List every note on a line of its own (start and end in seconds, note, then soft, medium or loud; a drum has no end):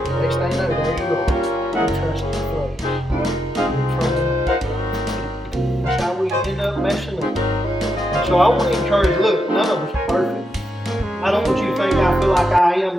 0.00 0.42 G#4 medium
0.00 0.42 A#4 medium
0.00 0.42 C5 medium
0.00 0.42 C#5 medium
0.05 0.92 F1 medium
0.05 0.37 C#4 medium
0.05 0.37 A#4 medium
0.05 kick soft
0.05 ride medium
0.09 0.36 G#3 medium
0.09 0.36 F4 medium
0.37 0.67 G#3 medium
0.37 0.67 F4 medium
0.37 0.68 C5 medium
0.37 0.67 C#5 medium
0.49 0.78 G#3 soft
0.49 0.78 C4 soft
0.49 0.79 C#4 soft
0.49 0.79 G#4 soft
0.49 snare medium
0.49 hi-hat pedal soft
0.49 ride medium
0.68 0.96 C4 medium
0.68 0.96 F4 medium
0.68 0.96 G#4 medium
0.68 0.96 D#5 medium
0.83 snare soft
0.97 1.84 G1 medium
0.97 1.28 A#3 medium
0.97 1.28 F4 medium
0.97 1.29 G4 medium
0.97 1.28 C#5 medium
0.97 kick soft
0.97 ride medium
1.27 1.41 G3 medium
1.27 1.74 G3 medium
1.27 1.41 A#3 soft
1.27 1.41 C#4 soft
1.27 1.73 C#4 medium
1.27 1.41 F4 medium
1.27 1.74 F4 medium
1.27 1.70 G4 medium
1.27 1.70 A#4 medium
1.27 1.74 A#4 medium
1.27 1.70 C#5 medium
1.27 1.70 F5 medium
1.27 kick medium
1.27 ride medium
1.43 hi-hat pedal medium
1.72 1.86 G#3 medium
1.72 2.16 G#3 medium
1.72 1.86 A#3 soft
1.72 1.87 C#4 soft
1.72 2.16 C#4 medium
1.72 1.87 E4 medium
1.72 2.17 E4 medium
1.72 1.84 G#4 medium
1.72 1.84 A#4 medium
1.72 2.16 A#4 medium
1.72 1.84 E5 medium
1.72 1.84 F#5 medium
1.72 ride soft
1.88 2.75 F#1 medium
1.88 kick soft
1.88 ride medium
2.18 2.65 E3 medium
2.18 2.65 A#3 medium
2.18 2.65 C#4 medium
2.18 2.66 G#4 medium
2.18 ride soft
2.33 snare medium
2.33 hi-hat pedal soft
2.33 ride medium
2.79 3.51 F1 medium
2.79 kick soft
2.79 snare soft
2.79 ride medium
2.83 2.96 F3 medium
2.83 2.96 C4 medium
2.83 2.96 D#4 medium
2.83 2.96 G#4 medium
3.10 3.23 G#3 medium
3.10 3.54 G#3 medium
3.10 3.23 C4 soft
3.10 3.24 D#4 soft
3.10 3.53 D#4 medium
3.10 3.24 F4 medium
3.10 3.53 F4 medium
3.10 3.54 A#4 medium
3.10 kick medium
3.25 snare medium
3.25 hi-hat pedal medium
3.25 ride medium
3.55 3.69 E1 medium
3.55 4.02 F3 medium
3.55 3.69 G#3 medium
3.55 3.69 C4 medium
3.55 4.02 C4 medium
3.55 3.69 D#4 medium
3.55 4.02 D#4 medium
3.55 3.70 F4 medium
3.55 3.65 G#4 medium
3.55 4.02 G#4 medium
3.55 3.66 C5 medium
3.55 3.66 D#5 medium
3.55 3.66 F5 medium
3.55 snare soft
3.55 ride medium
3.70 4.42 C2 medium
3.70 kick soft
4.01 4.48 G#3 medium
4.01 4.47 D#4 medium
4.01 4.47 F4 medium
4.01 4.48 C5 loud
4.01 snare medium
4.01 ride medium
4.15 hi-hat pedal soft
4.46 4.55 G#3 medium
4.46 4.55 D#4 medium
4.46 4.55 F4 medium
4.46 4.56 A#4 medium
4.46 4.57 C5 medium
4.46 4.55 C5 medium
4.46 4.56 F5 medium
4.46 4.56 F#5 medium
4.46 muted upright bass stroke soft
4.46 kick soft
4.46 ride soft
4.61 5.49 G#1 medium
4.61 5.50 F#3 medium
4.61 5.50 C4 medium
4.61 5.49 D#4 medium
4.61 5.50 A#4 medium
4.61 kick soft
4.61 ride medium
4.93 snare soft
5.07 snare medium
5.07 hi-hat pedal medium
5.07 ride medium
5.53 5.95 C2 medium
5.53 5.81 F#3 soft
5.53 5.81 A#3 soft
5.53 5.81 C4 soft
5.53 5.81 F4 medium
5.53 kick soft
5.53 ride medium
5.84 5.94 A#4 medium
5.84 5.94 C5 medium
5.84 5.94 F5 medium
5.84 5.94 F#5 loud
5.98 6.41 G#2 medium
5.98 snare medium
5.98 hi-hat pedal soft
5.98 ride medium
6.29 6.39 C5 loud
6.29 6.39 C#5 medium
6.29 6.40 D#5 medium
6.29 6.39 G#5 medium
6.29 ride soft
6.44 7.17 C#2 medium
6.44 kick soft
6.44 ride medium
6.75 6.88 G#3 medium
6.75 6.89 C4 medium
6.75 6.89 D#4 medium
6.75 6.89 F4 medium
6.90 snare medium
6.90 hi-hat pedal medium
6.90 ride medium
7.20 7.27 F3 medium
7.20 7.34 G#3 soft
7.20 7.28 C4 medium
7.20 7.34 C4 medium
7.20 7.34 D#4 medium
7.20 7.28 D#4 medium
7.20 7.34 F4 medium
7.20 7.28 G#4 medium
7.20 muted upright bass stroke soft
7.20 ride soft
7.34 8.22 G#1 medium
7.34 7.64 F#3 medium
7.34 7.63 C4 medium
7.34 7.63 D#4 medium
7.34 7.63 A#4 medium
7.34 kick soft
7.34 ride medium
7.63 7.95 G#3 medium
7.63 7.95 D#4 medium
7.63 7.95 F4 medium
7.63 7.95 C#5 medium
7.81 snare medium
7.81 hi-hat pedal soft
7.81 ride medium
7.95 8.24 C4 medium
7.95 8.23 F4 medium
7.95 8.24 G#4 medium
7.95 8.24 D#5 medium
7.95 snare soft
8.12 8.22 C5 medium
8.12 8.21 C#5 medium
8.12 8.22 D#5 medium
8.12 8.22 F5 loud
8.12 snare soft
8.24 9.13 C#2 medium
8.24 8.46 G#3 medium
8.24 8.54 G#3 soft
8.24 8.54 C4 soft
8.24 8.46 D#4 medium
8.24 8.54 D#4 soft
8.24 8.46 F4 medium
8.24 8.47 C#5 loud
8.24 kick soft
8.24 ride medium
8.28 8.55 F4 medium
8.49 8.58 B4 medium
8.54 9.01 G#3 medium
8.54 9.00 D#4 medium
8.54 9.01 F4 medium
8.54 9.00 C5 medium
8.54 snare medium
8.72 snare medium
8.72 hi-hat pedal medium
8.72 ride medium
9.01 9.44 A3 medium
9.01 9.44 D#4 medium
9.01 9.45 F4 medium
9.01 9.44 C5 medium
9.01 kick medium
9.01 ride medium
9.47 9.91 F3 medium
9.47 9.61 A3 medium
9.47 9.62 C4 medium
9.47 9.91 C4 medium
9.47 9.61 D#4 medium
9.47 9.91 D#4 medium
9.47 9.62 F4 medium
9.47 9.91 A4 medium
9.63 snare medium
9.63 hi-hat pedal soft
9.63 ride medium
9.94 10.04 A#4 medium
9.94 10.04 C5 medium
9.94 10.04 C#5 medium
9.94 10.04 G#5 medium
9.94 kick soft
10.07 10.53 A#2 medium
10.07 10.36 G#3 medium
10.07 10.36 A#3 medium
10.07 10.36 C4 medium
10.07 10.36 C#4 medium
10.07 11.89 C#4 medium
10.07 10.36 F4 medium
10.07 11.89 A#4 medium
10.07 11.89 C5 medium
10.07 11.89 G#5 medium
10.07 kick soft
10.07 ride medium
10.54 10.98 G#2 loud
10.54 kick soft
10.54 hi-hat pedal medium
10.54 ride medium
10.85 11.04 A#3 medium
10.85 snare soft
10.85 ride medium
11.00 11.44 F2 medium
11.00 11.34 G#3 medium
11.00 kick soft
11.32 11.49 A#3 medium
11.45 11.89 A#1 medium
11.45 11.73 G#3 soft
11.45 11.73 A#3 soft
11.45 11.73 C4 medium
11.45 11.79 C4 medium
11.45 11.73 C#4 soft
11.45 11.73 D#4 medium
11.45 kick soft
11.45 hi-hat pedal medium
11.45 ride medium
11.76 11.97 C#4 medium
11.76 ride soft
11.90 12.35 F1 medium
11.90 12.18 F3 medium
11.90 12.18 G#3 medium
11.90 12.18 C4 medium
11.90 12.18 D#4 medium
11.90 12.58 F4 medium
11.90 12.19 G4 medium
11.90 12.58 G#4 medium
11.90 12.58 D#5 medium
11.90 12.58 G5 medium
11.90 kick soft
11.90 ride medium
11.96 12.58 C4 medium
12.22 ride medium
12.36 12.58 G#1 medium
12.36 kick soft
12.36 hi-hat pedal medium
12.36 ride medium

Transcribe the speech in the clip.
Next thing you know, there you are. You trust in the flesh. You're in trouble now. That's how we end up messing up. And so I want to encourage look, none of us are perfect. I don't want you to think I feel like I am.